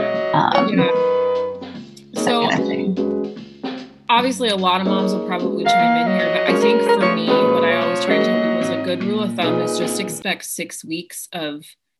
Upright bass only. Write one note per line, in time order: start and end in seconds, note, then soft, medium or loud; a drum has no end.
0.00 0.11 E1 medium
0.14 0.51 C#2 medium
0.53 0.92 E2 medium
0.94 1.71 F#2 medium
1.74 2.52 C#2 medium
2.54 3.18 F#2 medium
3.23 muted upright bass stroke soft
3.36 4.13 C#2 medium
4.16 4.94 F#2 medium
4.98 5.75 C#2 medium
5.79 6.18 D#2 medium
6.19 6.58 F2 medium
6.60 6.99 F#2 medium
7.00 7.39 C#2 medium
7.41 7.80 A#1 medium
7.81 8.20 F1 medium
8.20 8.60 F#1 medium
8.60 8.99 G#1 medium
9.00 9.39 A#1 medium
9.40 9.65 B1 medium
9.67 muted upright bass stroke soft
9.81 10.20 C#2 medium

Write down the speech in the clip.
Um, yeah. So kind of obviously a lot of moms will probably chime in here but i think for me what i always try and tell people is a good rule of thumb is just expect six weeks of